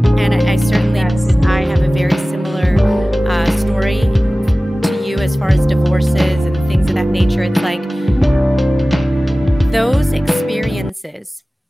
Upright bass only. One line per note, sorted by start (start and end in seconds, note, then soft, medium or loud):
0.04 1.37 A#1 loud
1.43 1.71 D#2 loud
1.76 2.04 C#2 medium
2.64 2.75 G1 medium
2.77 3.96 G#1 loud
4.03 4.41 A#1 medium
4.48 4.77 G1 medium
5.16 5.45 C#2 medium
5.49 6.82 D2 loud
6.87 7.15 G1 medium
7.21 7.49 A1 medium
8.09 8.20 B1 medium
8.22 9.42 C2 loud
9.48 9.95 B1 medium
9.94 10.22 G1 medium
10.63 10.90 B1 loud